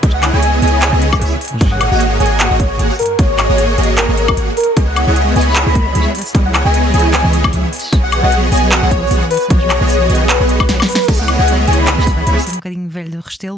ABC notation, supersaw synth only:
X:1
M:4/4
L:1/16
Q:"Swing 16ths" 1/4=152
K:C#dor
V:1 name="Supersaw synth"
[B,EGcd]3 [B,EGcd]3 [B,EGcd]3 [B,EGcd]3 [B,EGce] z3 | [A,FGcd]3 [A,FGcd]3 [A,FGcd]3 [A,FGcd]3 [A,FGcf] z3 | [A,FGcd]3 [A,FGcd]3 [A,FGcd]3 [A,FGcd]3 [A,FGcf] z3 | [B,EGcd]3 [B,EGcd]3 [B,EGcd]3 [B,EGcd]3 [B,EGce] z3 |
[B,EGcd]3 [B,EGcd]3 [B,EGcd]3 [B,EGcd]3 [B,EGce] z3 | [B,FGcd]3 [B,FGcd]3 [B,FGcd]3 [B,FGcd]3 [B,FGcf] z3 | [B,FGcd]3 [B,FGcd]3 [B,FGcd]3 [B,FGcd]3 [B,FGcf] z3 | [B,EGcd]3 [B,EGcd]3 [B,EGcd]3 [B,EGcd]3 [B,EGce] z3 |]